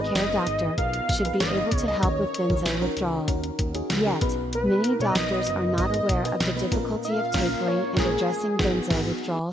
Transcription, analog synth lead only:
0.00 0.15 D#5 loud
0.16 0.74 D#5 loud
0.78 1.37 F5 loud
1.41 1.84 D#5 loud
1.88 2.05 D#5 loud
2.04 2.97 C#5 loud
4.55 4.98 B4 loud
5.01 5.75 D#5 loud
5.79 6.68 D#5 loud
7.05 7.69 F5 loud
7.68 7.98 C#5 loud
8.00 8.88 G#4 loud

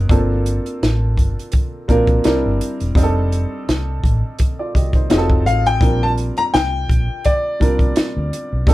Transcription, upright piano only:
0.00 0.12 F#3 medium
0.00 0.12 B3 medium
0.00 0.12 C#4 medium
0.00 0.12 D#4 medium
0.00 0.12 A#4 medium
0.00 0.12 C5 medium
0.09 1.25 A#3 medium
0.09 1.26 C4 medium
0.09 1.26 D4 medium
0.09 1.26 F4 medium
0.09 1.26 A4 medium
1.88 2.24 A#3 medium
1.88 2.24 C4 medium
1.88 2.24 D4 medium
1.88 2.25 F4 medium
1.88 2.25 A#4 medium
2.25 2.83 G3 medium
2.25 2.84 C4 medium
2.25 2.84 D4 medium
2.25 2.84 E4 medium
2.25 2.84 A#4 medium
2.95 4.11 G3 medium
2.95 4.12 C4 medium
2.95 4.12 D4 medium
2.95 4.12 D#4 medium
2.95 3.03 G4 medium
3.03 4.15 A4 medium
4.59 4.74 F4 soft
4.59 4.74 D5 medium
4.75 4.94 G4 medium
4.75 4.93 D#5 medium
4.95 5.09 D#4 medium
4.95 5.28 C5 medium
5.10 5.69 F#3 medium
5.10 5.69 C4 medium
5.10 5.69 D#4 medium
5.10 5.69 F4 medium
5.10 5.18 G#4 medium
5.18 5.73 A4 medium
5.81 6.97 G3 medium
5.81 6.97 C4 medium
5.81 6.97 D4 medium
5.81 6.98 F4 medium
5.81 6.98 A#4 medium
7.60 8.48 G3 medium
7.60 8.48 C4 medium
7.60 8.48 D4 medium
7.60 8.49 F4 medium
7.60 8.49 A#4 medium
8.67 8.73 G3 medium
8.67 8.73 C4 medium
8.67 8.73 D4 medium
8.67 8.73 D#4 medium
8.67 8.73 A4 medium

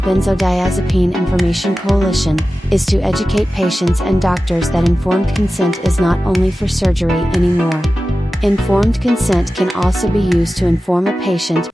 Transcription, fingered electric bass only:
0.15 0.33 E1 medium
0.65 1.08 F#1 medium
1.27 1.35 F#1 medium
2.14 2.31 F#1 medium
2.39 2.56 F#1 medium
2.63 2.81 F1 medium
2.88 3.14 F#1 loud
3.25 3.34 E1 medium
3.37 3.55 F#1 medium
4.12 4.29 F#1 medium
4.62 5.05 E1 medium
5.24 5.32 G1 medium
5.36 5.53 A1 medium
6.10 6.28 G1 medium
6.35 6.53 G1 medium
6.60 6.77 D#1 medium
6.85 7.11 E1 loud
7.22 7.31 E1 medium
7.34 7.51 G1 medium
8.09 8.26 G1 medium
8.58 9.01 B1 loud
9.20 9.29 A1 medium
9.32 9.50 B1 medium
10.07 10.24 A1 medium
10.32 10.49 A1 medium
10.57 10.74 A#1 medium

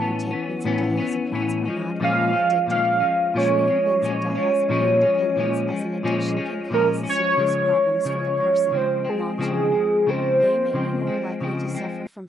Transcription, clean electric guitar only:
0.00 0.32 A2 medium
0.00 0.33 E3 medium
0.00 0.32 B3 medium
0.00 0.30 C#4 medium
0.31 0.64 E3 medium
0.31 0.65 B3 medium
0.31 0.65 C#4 medium
0.64 0.99 A2 medium
0.64 0.99 E3 medium
0.64 0.99 B3 medium
0.64 0.96 C#4 loud
0.97 1.32 E3 medium
0.97 1.33 B3 medium
0.97 1.32 C#4 medium
1.32 1.66 A2 medium
1.32 1.67 E3 medium
1.32 1.67 B3 medium
1.32 1.64 C#4 medium
1.65 2.01 G#3 medium
1.65 2.00 C#4 medium
1.70 1.99 F3 medium
2.00 2.34 A#2 medium
2.00 2.34 F3 medium
2.00 2.33 G#3 medium
2.00 2.31 C#4 medium
2.32 2.67 F3 soft
2.32 2.68 G#3 medium
2.32 2.67 C#4 medium
2.67 3.01 A#2 medium
2.67 3.01 F3 medium
2.67 3.01 G#3 medium
2.67 2.99 C#4 medium
3.00 3.34 F3 soft
3.00 3.35 G#3 soft
3.00 3.34 C#4 medium
3.34 3.68 A#2 medium
3.34 3.69 F3 medium
3.34 3.69 G#3 medium
3.34 3.66 C#4 medium
3.68 4.02 F3 soft
3.68 4.03 G#3 soft
3.68 4.02 C#4 medium
4.02 4.36 A#2 medium
4.02 4.36 F3 medium
4.02 4.36 G#3 medium
4.02 4.34 C#4 medium
4.35 4.69 F3 soft
4.35 4.70 G#3 medium
4.35 4.69 C#4 medium
4.69 5.03 A#2 medium
4.69 5.03 F3 medium
4.69 5.03 G#3 medium
4.69 5.01 C#4 loud
5.02 5.37 G#3 medium
5.02 5.36 C#4 medium
5.06 5.36 F3 medium
5.36 5.70 A#2 medium
5.36 5.71 F3 medium
5.36 5.70 G#3 medium
5.36 5.68 C#4 medium
5.69 6.04 G#3 medium
5.69 6.03 C#4 medium
5.73 6.03 F3 soft
6.03 6.37 A#2 medium
6.03 6.38 F3 medium
6.03 6.37 G#3 medium
6.03 6.35 C#4 medium
6.37 6.70 F3 soft
6.37 6.72 G#3 medium
6.37 6.71 C#4 medium
6.70 7.04 A#2 medium
6.70 7.05 F3 medium
6.70 7.04 G#3 medium
6.70 7.02 C#4 medium
7.03 7.38 G#3 medium
7.03 7.38 C#4 medium
7.07 7.37 F3 medium
7.37 7.71 C#3 medium
7.37 7.72 F3 medium
7.37 7.71 G#3 medium
7.72 8.05 G#3 soft
8.05 8.39 C#3 medium
8.05 8.39 F3 medium
8.05 8.39 G#3 medium
8.40 8.71 F3 soft
8.40 8.73 G#3 soft
8.71 9.06 C#3 medium
8.71 9.07 F3 medium
8.71 9.05 G#3 medium
8.71 9.03 C4 medium
9.05 9.38 F3 soft
9.05 9.39 G#3 soft
9.05 9.39 C4 medium
9.38 9.73 C#3 medium
9.38 9.73 F3 medium
9.38 9.73 G#3 medium
9.38 9.70 C4 medium
9.72 10.07 G#3 soft
9.72 10.07 C4 soft
9.76 10.06 F3 soft
10.06 10.41 C#3 medium
10.06 10.41 F3 medium
10.06 10.41 G#3 medium
10.06 10.39 C4 medium
10.40 10.73 F3 soft
10.40 10.74 G#3 soft
10.40 10.74 C4 soft
10.73 11.08 C#3 medium
10.73 11.08 F3 medium
10.73 11.08 G#3 medium
10.73 11.06 C4 medium
11.07 11.40 F3 soft
11.07 11.42 G#3 medium
11.07 11.42 C4 medium
11.41 11.75 C#3 medium
11.41 11.76 F3 medium
11.41 11.75 G#3 medium
11.41 11.73 C4 medium
11.74 12.07 F3 soft
11.74 12.07 G#3 medium
11.74 12.07 C4 medium

